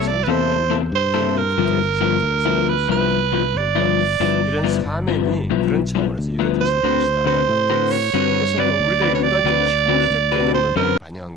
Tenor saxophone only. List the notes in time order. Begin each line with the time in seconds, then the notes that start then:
0.07 D5
0.23 B4
0.29 C5
0.95 C5
1.37 A#4
2.69 B4
2.91 B4
3.57 D5
6.61 C5
7.27 C5
7.91 C#5
8.59 D5
9.15 C#5
9.23 D5
10.54 C5
10.77 A#4